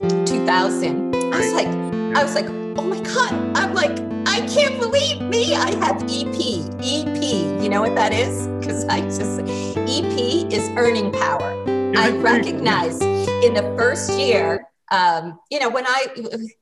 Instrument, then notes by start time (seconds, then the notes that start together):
nylon-string guitar
Already playing: G3 G4
0.03 F3
0.30 C4
0.58 F4
0.85 F4
1.13 B4
1.40 A4
1.66 F3
1.92 A3
2.21 A3
2.48 A3
2.76 A3
3.03 A4
3.29 G2 A3 B3 E4
3.57 B3
3.85 E4
4.11 A3
4.39 B3
4.65 C5
4.92 G2
5.20 B3
5.48 E4
5.72 A3
6.01 B3
6.26 C5
6.52 G2
6.79 B3
7.06 D4
7.32 G3
7.60 B3
7.86 B4
8.12 G2
8.39 B3
8.66 D4
8.93 G3
9.20 B3
9.49 B4
9.75 G2 A3 E4 A4
10.02 A3 G4
10.32 E4
10.58 A4
10.85 B4
11.13 C5
11.39 G2 B4
11.66 C4 G4
11.95 A4
12.21 E4
12.47 E4
12.75 B4
13.00 G2 G4
13.27 G3 B4
13.55 B3
13.81 A4
14.09 G4
14.34 A4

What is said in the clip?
2000. Right. I was like, yeah. I was like, oh my God. I'm like, I can't believe me. I have EP, EP. You know what that is? Because I just, EP is earning power. I recognize in the first year, um, you know, when I,